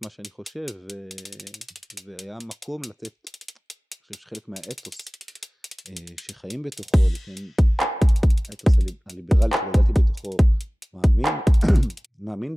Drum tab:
CC |------------------------------------------------------------------------------------------------|------------------------------------------------------------------------------------------------|------------------------------------------------------------------------------------------------|------------------------------------------------------------------------------------------------|
HH |x-----------x-----------x-----------x-----------x-----------x---x---x---x---x---x---x---x---x---|x---x---x---x-----------x-----------x-----x-----x-----------x-----------x-----------x---x---x---|x-----------x-----------x-----------x-----------x-----------x---x---x---x---x---x---x---x---x---|x---x---x---x-----------x---x---x---x-----x-----x-----x-----x-----------x-----------x--x--x--x--|
CP |------------------------------------------------------------------------------------------------|------------------------------------------------------------------------------------------------|------------------------------------------------------------------------------------------------|------------------------------------------------------------------------------------------------|
BD |------------------------------------------------------------------------------------------------|------------------------------------------------------------------------------------------------|------------------------------------------------------------------------------------------------|------------------------------------------------------------------------------------------------|

CC |x-----------------------------------------------------------------------------------------------|------------------------------------------------------------------------------------------------|------------------------------------------------------------------------------------------------|
HH |x-----------x-----------x-----------x-----------x-----------x---x---x---x---x---x---x---x---x---|x---x---x---x-----------x-----------x-----x-----x-----------x-----------x-----------x---x---x---|x-----------x-----------x-----------x-----------x-----------x---x---x---x---x---x---x---x-------|
CP |------------------------------------------------x-----------------------------------------------|------------------------------------------------x-----------------------------------------------|------------------------------------------------x-----------------------------------------------|
BD |o-----------------------------------o-----------------------o-----------o-----------------------|o-----------------------------------o-----------------------o-----------o-----------------------|o-----------------------------------o-----------------------o-----------o-----------------------|